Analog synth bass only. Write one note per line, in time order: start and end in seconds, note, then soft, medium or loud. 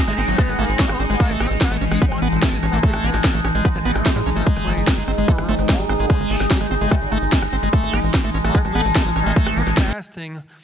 0.08 0.14 G#1 medium
0.18 0.24 G#1 loud
0.28 0.35 G#1 medium
0.49 0.55 G#1 medium
0.59 0.65 G#1 loud
0.69 0.76 G#1 medium
0.89 0.96 G#1 medium
1.00 1.06 G#1 loud
1.10 1.16 G#1 medium
1.30 1.37 A1 medium
1.40 1.47 A1 loud
1.51 1.57 A1 medium
1.71 1.78 A1 medium
1.81 1.88 A1 loud
1.91 1.98 A1 medium
2.12 2.18 A1 medium
2.22 2.29 A1 loud
2.32 2.39 A1 medium
2.53 2.59 A1 medium
2.63 2.69 A1 loud
2.73 2.80 A1 medium
2.94 3.00 A1 medium
3.04 3.10 A1 loud
3.14 3.20 A1 medium
3.34 3.41 A1 medium
3.45 3.51 A1 medium
3.55 3.61 A1 medium
3.75 3.82 A1 medium
3.85 3.92 A1 loud
3.96 4.02 A1 medium
4.16 4.22 A2 medium
4.26 4.33 B1 loud
4.36 4.43 A1 medium
4.57 4.63 G#1 medium
4.67 4.73 G#1 loud
4.77 4.84 G#1 loud
4.98 5.04 G#1 medium
5.08 5.14 G#1 loud
5.18 5.24 G#1 medium
5.38 5.45 G#1 medium
5.49 5.55 G#1 loud
5.59 5.65 G#1 medium
5.79 5.86 G#1 medium
5.89 5.96 G#1 loud
6.00 6.06 G#1 loud
6.20 6.27 G#1 medium
6.30 6.37 G#1 loud
6.40 6.47 G#1 medium
6.61 6.67 G#1 medium
6.71 6.78 G#1 loud
6.81 6.88 G#1 loud
7.02 7.08 G#1 medium
7.12 7.18 G#1 loud
7.22 7.29 G#1 medium
7.42 7.49 G#1 medium
7.53 7.59 G#1 loud
7.63 7.69 G#1 medium
7.83 7.90 A1 medium
7.94 8.00 A1 loud
8.04 8.10 A1 medium
8.24 8.31 A1 medium
8.34 8.41 A1 loud
8.45 8.51 A1 loud
8.65 8.71 A1 medium
8.75 8.82 A1 loud
8.85 8.92 A1 medium
9.06 9.12 A1 medium
9.16 9.22 A1 loud
9.26 9.33 A1 medium
9.47 9.53 A1 medium
9.57 9.63 A1 loud
9.67 9.73 A1 loud
9.87 9.93 A1 medium